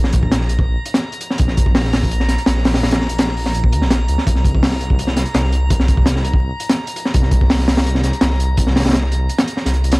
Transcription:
Already playing: A#1 A#5
0.04 snare
0.13 kick, closed hi-hat
0.23 A#1, kick
0.31 snare, closed hi-hat
0.41 snare
0.49 closed hi-hat
0.59 kick
0.67 A#1
0.85 closed hi-hat
0.94 snare, closed hi-hat
1.12 closed hi-hat
1.21 closed hi-hat
1.30 snare
1.38 A#1, kick, closed hi-hat
1.48 snare
1.57 kick, closed hi-hat
1.66 A#1, kick
1.75 snare, open hi-hat
1.85 snare
1.93 snare, open hi-hat
2.03 kick
2.11 closed hi-hat
2.20 snare
2.28 snare, closed hi-hat
2.38 closed hi-hat
2.46 A#1, snare, closed hi-hat
2.57 snare
2.65 snare, open hi-hat
2.74 snare, open hi-hat
2.83 A#1, snare, open hi-hat
2.91 snare, closed hi-hat
3.01 snare
3.09 A#1, closed hi-hat
3.19 snare, closed hi-hat
3.28 snare
3.37 open hi-hat
3.46 snare
3.54 A#1, closed hi-hat
3.64 kick
3.72 D#2, closed hi-hat
3.82 A#1, snare
3.90 snare, closed hi-hat
4.08 C#2, closed hi-hat
4.18 snare
4.27 C2, kick, closed hi-hat
4.35 snare
4.44 kick, closed hi-hat
4.55 C2, kick
4.63 snare, open hi-hat
4.72 snare
4.81 closed hi-hat
4.90 kick
4.99 closed hi-hat
5.07 snare
5.17 snare, closed hi-hat
5.26 closed hi-hat
5.34 C2, snare, closed hi-hat
5.44 snare
5.52 closed hi-hat
5.70 C2, kick, closed hi-hat
5.80 snare
5.88 kick, closed hi-hat
5.97 C2, kick
6.06 snare, closed hi-hat
6.16 snare
6.24 closed hi-hat
6.33 kick
6.42 C2
6.60 closed hi-hat
6.69 snare, closed hi-hat
6.87 closed hi-hat
6.96 closed hi-hat
7.05 snare
7.14 C2, kick, closed hi-hat
7.22 snare
7.31 kick, closed hi-hat
7.41 C2, kick
7.50 snare, open hi-hat
7.59 snare
7.68 snare, open hi-hat
7.77 snare, open hi-hat
7.87 closed hi-hat
7.95 snare
8.04 snare, closed hi-hat
8.13 closed hi-hat
8.21 C2, snare, closed hi-hat
8.30 snare
8.40 closed hi-hat
8.57 C2, kick, closed hi-hat
8.67 snare
8.76 snare, open hi-hat
8.80 snare, open hi-hat
8.85 C2, snare, open hi-hat
8.89 snare, open hi-hat
8.93 snare, closed hi-hat
9.03 snare
9.12 closed hi-hat
9.29 closed hi-hat
9.38 snare, closed hi-hat
9.47 closed hi-hat
9.57 snare
9.66 C2, snare, closed hi-hat
9.74 closed hi-hat
9.84 closed hi-hat
9.92 snare, closed hi-hat

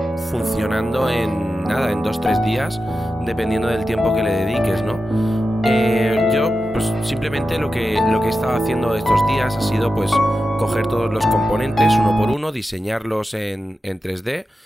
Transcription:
Already playing: E2 C#5
0.40 A3 C#4
1.01 E2
1.65 G#3 B3
2.26 A1 F#5
2.87 E2
3.44 A3
3.98 E3 E5
4.54 A1 D5
5.11 A2
5.64 A3 F5
6.17 F3 E5
6.75 A1
7.35 E2
7.96 A3 A5
8.54 E3
9.06 G#1 B5
9.61 G#2
10.12 C#4 C#6
10.68 F3
11.21 A1 A5
11.77 A2 G#5

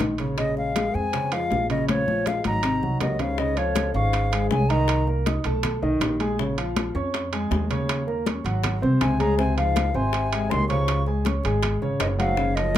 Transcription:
Already playing: D#3 D#4
0.00 A#1, high bongo, low bongo, high conga
0.18 C#3 C#4, high bongo, high conga, high timbale
0.38 C#3 G#3 C#4 D#5, high bongo, high conga, high timbale
0.57 G#3 F5, high bongo, high conga
0.75 G#3 G#4, high bongo, high conga, high timbale
0.94 F2 C4 G#5, high bongo, high conga
1.13 C#3 C#4, high bongo, high conga, high timbale
1.32 F3 G#3 F4 F5, high conga, high timbale
1.51 A#1, high bongo, low bongo, high conga, low timbale
1.70 C#3 F#3 C#4 D#5, high bongo, high conga, high timbale
1.89 F3 C#5, high bongo, high conga, high timbale
2.07 F3 F4, high bongo, high conga
2.26 G#3 F5, high bongo, high conga, high timbale
2.44 G#1 F#3 D#4 F#4 A#5, high bongo, high conga, high timbale
2.63 C3 C4, high bongo, high timbale
2.82 C2 F#3 F#4, low conga
3.01 C#2 F#2 D#5, high bongo, low bongo, low conga, high timbale, low timbale
3.19 G#2 C#3 C#4 F5, high bongo, low conga, high timbale
3.38 G#2 C#3 C#4 C#5 D#5, high bongo, high conga
3.57 F2 F3 F4 C#5 F5, high conga, high timbale
3.75 high bongo, high conga, high timbale
3.94 G#1 G#2 C#4 C#5 F5 C#6, high bongo
4.13 high bongo, high conga, high timbale
4.32 G#3 G#4 G#5, high bongo, high conga, high timbale
4.51 C2 C#3 G#5, high bongo, low bongo, high conga
4.69 D#3 D#4 D#5 A#5, high bongo, high timbale
4.88 high bongo, high conga, high timbale
5.07 A#3 A#4 A#5, high bongo, high conga
5.26 D#4 D#5 D#6, high bongo, high conga, high timbale
5.44 B1 A3 A4 A5, high bongo, high conga, high timbale
5.63 high bongo, high conga, low conga, high timbale
5.82 B1 D#3 D#4 D#5, high bongo, high conga
6.00 A#1, high bongo, low bongo, high conga, high timbale, low timbale
6.20 G#3 G#4 G#5, high conga, high timbale
6.39 C#3 C#4 C#5, high bongo, high conga
6.58 F3 F4 F5, high conga, high timbale
6.76 high bongo, high conga, high timbale
6.95 F2 C#4 C#5 C#6, high bongo
7.14 high bongo, high conga, high timbale
7.32 G#3 G#4 G#5, high bongo, high conga, high timbale
7.51 D#2, high bongo, low bongo, high conga, low timbale
7.70 C#3 C#4 C#5, high bongo, high conga, high timbale
7.89 high bongo, high conga, high timbale
8.07 A#3 A#4 A#5, high bongo, high conga
8.26 C#4 C#5 C#6, high bongo, high conga, high timbale
8.44 G#1 F#3 F#4 F#5, high bongo, high conga, high timbale
8.64 high bongo, high conga, low conga, high timbale
8.82 C2 C3 C4 C5, high bongo, high conga, low conga
9.01 C#2 C3 G#5, high bongo, low bongo, high conga, high timbale
9.19 C#3 G#3 G#4 G#5 A#5, high conga, high timbale
9.36 C3 C4 C5 G#5, high bongo, high conga
9.56 G#2 F3 F4 F5, high conga, high timbale
9.76 high bongo, high conga, high timbale
9.93 G#1 C3 C4 C5 G#5 C6, high bongo
10.13 high bongo, high conga, high timbale
10.32 G#3 G#4 G#5, high bongo, high conga, high timbale
10.50 C#2 D#3 C6, high bongo, low bongo, high conga, low timbale
10.69 C#3 F3 C#4 C#5 C#6, high bongo, high timbale
10.88 high bongo, high conga, high timbale
11.06 G#3 G#4 G#5, high bongo, high conga
11.25 C#4 C#5 C#6, high bongo, high conga, high timbale
11.44 G#1 G#3 G#4 G#5, high bongo, high conga, high timbale
11.63 high bongo, high conga, low conga, high timbale
11.82 G#1 C#3 C#4 C#5, high bongo, high conga
12.00 F#1 G#2 D#5, high bongo, low bongo, high conga, high timbale
12.18 G#2 F#3 F#4 F5 F#5, high conga, high timbale
12.37 C#3 C#4 C#5, high bongo, high conga
12.56 F#2 F3 F4 D#5 F5, high conga, high timbale

